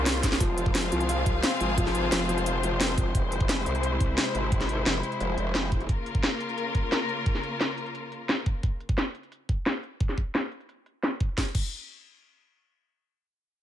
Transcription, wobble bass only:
0.00 0.39 C2 loud
0.41 0.91 F1 medium
0.92 1.42 C2 loud
1.60 2.11 G#1 medium
2.12 3.13 F1 medium
3.15 3.65 F1 medium
3.66 4.16 C2 loud
4.35 4.85 G#1 medium
4.86 5.02 F1 medium
5.21 5.36 F1 loud
5.38 5.88 F1 loud

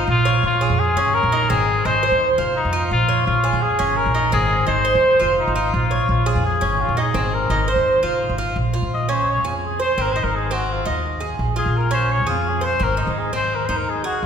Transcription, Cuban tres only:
0.00 0.24 F4 medium
0.25 0.60 C#5 medium
0.61 0.96 G#4 medium
0.97 1.31 C#4 medium
1.32 1.49 D#4 medium
1.50 1.84 C4 medium
1.85 2.02 D#4 medium
2.03 2.37 C5 medium
2.38 2.71 F4 medium
2.73 3.07 F4 medium
3.09 3.43 C#5 medium
3.44 3.78 G#4 medium
3.79 4.13 C#4 medium
4.14 4.32 D#4 medium
4.32 4.67 C4 medium
4.67 4.84 D#4 medium
4.85 5.19 C5 medium
5.20 5.54 F4 medium
5.56 5.90 F4 medium
5.91 6.25 C#5 medium
6.26 6.61 G#4 medium
6.61 6.96 C#4 medium
6.97 7.14 D#4 medium
7.14 7.49 C4 medium
7.50 7.67 D#4 medium
7.68 8.02 C5 medium
8.03 8.37 F4 medium
8.38 8.56 F4 medium
8.74 9.08 F4 medium
9.09 9.43 C#4 medium
9.45 9.79 G#4 medium
9.80 9.97 C5 medium
9.98 10.15 C4 medium
10.16 10.50 D#4 medium
10.51 10.85 C4 medium
10.85 11.20 D#4 medium
11.20 11.55 G#4 medium
11.56 11.91 F4 medium
11.91 12.26 C#4 medium
12.27 12.61 G#4 medium
12.61 12.79 C5 medium
12.80 12.97 C4 medium
12.97 13.32 D#4 medium
13.33 13.68 C4 medium
13.69 14.03 D#4 medium
14.04 14.26 G#4 medium

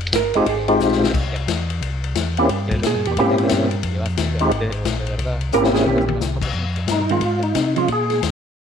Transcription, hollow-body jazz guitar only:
0.16 0.36 A#4 medium
0.37 0.48 G#4 medium
0.49 0.80 G#4 medium
2.87 3.06 G#4 medium
3.07 3.18 G4 medium
3.20 3.51 G4 medium
5.54 5.74 A#4 loud
5.74 5.87 G#4 loud
5.88 6.19 G4 medium
7.11 7.21 D#3 medium
7.11 7.21 G#3 medium
7.11 7.21 C4 medium
7.76 7.88 F3 medium
7.76 7.88 G#3 medium
7.76 7.88 C#4 medium

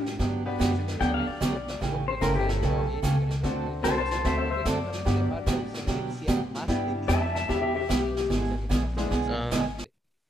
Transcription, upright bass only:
0.00 0.18 A2 medium
0.20 0.59 G2 medium
0.60 1.00 F#2 medium
1.01 1.26 D2 medium
1.28 muted upright bass stroke soft
1.41 1.81 B1 medium
1.82 2.21 A1 medium
2.22 2.62 G1 loud
2.63 3.02 B1 medium
3.03 3.43 C#2 medium
3.44 3.83 D2 medium
3.84 4.24 C2 medium
4.25 4.64 D2 medium
4.65 5.05 F#2 medium
5.06 5.31 G2 medium
5.34 muted upright bass stroke soft
5.47 5.86 A2 medium
5.87 6.27 B2 medium
6.28 6.67 A2 medium
6.68 7.07 G2 medium
7.09 7.48 F2 loud
7.50 7.89 E2 medium
7.90 8.29 B1 medium
8.30 8.69 G#1 medium
8.71 9.10 A#1 loud
9.11 9.50 B1 medium
9.52 9.84 G#1 medium

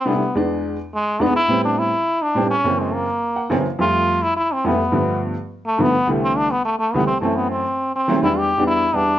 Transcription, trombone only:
0.07 0.36 B3 medium
0.94 1.24 G#3 medium
1.22 1.36 B3 medium
1.36 1.63 E4 loud
1.65 1.80 D4 medium
1.79 2.24 E4 loud
2.22 2.50 D4 medium
2.51 2.81 C#4 medium
2.80 2.96 G#3 medium
2.94 3.51 A#3 medium
3.81 4.24 F4 loud
4.23 4.36 E4 medium
4.36 4.54 E4 medium
4.52 4.68 C4 medium
4.66 5.23 B3 medium
5.66 5.83 A3 medium
5.82 6.09 B3 medium
6.23 6.39 C4 medium
6.37 6.52 D4 medium
6.51 6.64 B3 medium
6.65 6.79 A3 medium
6.79 6.95 A3 medium
6.94 7.06 B3 medium
7.07 7.20 C4 medium
7.21 7.38 A3 medium
7.36 7.51 B3 medium
7.51 7.91 C4 medium
7.96 8.22 C4 medium
8.23 8.40 E4 medium
8.38 8.66 G4 medium
8.67 8.97 E4 medium
8.95 9.18 D4 medium

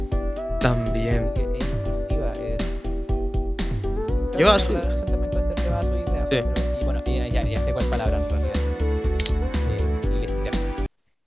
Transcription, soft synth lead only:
0.12 0.38 D5 loud
0.37 1.12 E5 loud
1.11 1.37 D5 loud
1.36 1.60 B4 medium
1.60 2.07 D5 loud
2.10 2.80 D5 medium
3.84 3.95 G4 medium
3.96 4.07 A4 medium
4.08 4.84 B4 loud
4.83 7.55 D5 loud
7.56 7.82 D5 loud
7.80 8.07 B4 loud
8.05 8.44 D5 loud
8.42 8.54 C5 medium
8.55 8.81 B4 loud
8.80 9.04 A4 medium
9.04 9.43 A4 medium
9.41 9.55 C5 medium
9.54 9.80 B4 medium
9.79 10.05 A4 medium
10.03 10.86 B4 medium

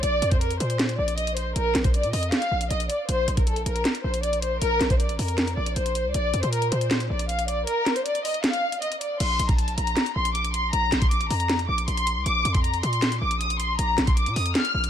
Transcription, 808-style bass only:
0.03 0.21 A#1 loud
0.22 0.59 F2 loud
0.60 0.97 A#2 loud
0.99 1.54 A#1 loud
1.56 1.74 A#1 loud
1.75 2.05 A#1 loud
2.04 2.13 A#2 loud
2.13 2.32 F2 loud
2.51 2.70 A#1 loud
2.71 2.89 A#1 loud
3.09 3.27 A#1 loud
3.28 3.64 A#1 loud
3.66 3.84 A#1 loud
4.04 4.59 A#1 loud
4.62 4.80 A#1 loud
4.81 5.11 A#1 loud
5.09 5.18 A1 loud
5.19 5.56 F2 loud
5.57 5.75 A#1 loud
5.76 6.06 A#1 loud
6.05 6.14 C2 loud
6.15 6.33 A#1 loud
6.34 6.43 F2 loud
6.43 6.71 A#2 loud
6.72 7.09 A#2 loud
7.10 7.65 A#1 loud
9.20 9.39 A#1 loud
9.39 9.76 A#1 loud
9.78 9.96 A#1 loud
10.16 10.71 A#1 loud
10.73 10.91 A#1 loud
10.92 11.22 A#1 loud
11.21 11.30 A1 loud
11.30 11.67 F2 loud
11.69 11.87 A#1 loud
11.88 12.18 A#1 loud
12.16 12.25 C2 loud
12.26 12.44 A#1 loud
12.45 12.82 F2 loud
12.83 13.20 A#2 loud
13.21 13.76 A#1 loud
13.79 13.97 A#1 loud
13.98 14.28 A#1 loud
14.27 14.36 A#2 loud
14.36 14.54 F2 loud
14.74 14.89 A#1 loud

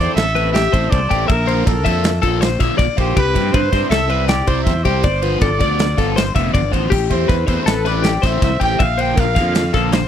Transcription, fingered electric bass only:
0.16 0.67 A1 medium
0.73 0.90 A1 medium
0.92 1.09 C2 loud
1.11 1.28 A1 medium
1.29 1.63 A#1 loud
1.67 1.86 A#1 loud
1.86 2.19 F2 loud
2.23 2.56 A#1 medium
2.60 2.69 A#1 medium
2.79 2.87 A#1 loud
2.98 3.14 A#1 medium
3.17 3.33 C2 loud
3.35 3.52 G2 medium
3.54 3.71 G2 loud
3.73 3.81 G2 loud
3.90 4.41 C2 medium
4.48 4.64 C2 medium
4.66 4.83 E2 loud
4.85 5.02 C2 medium
5.04 5.37 G1 loud
5.41 5.62 G1 loud
5.60 5.94 D2 medium
5.98 6.31 G1 medium
6.35 6.52 F1 medium
6.54 6.71 G1 medium
6.73 6.90 A1 medium
6.92 7.08 A1 loud
7.11 7.27 E2 medium
7.29 7.46 E2 loud
7.48 7.57 E2 medium
7.66 8.17 A1 medium
8.23 8.40 A1 medium
8.42 8.59 C2 loud
8.61 8.78 A1 medium
8.80 9.13 A#1 loud
9.17 9.38 A#1 loud
9.36 9.70 F2 loud
9.74 10.08 A#1 medium

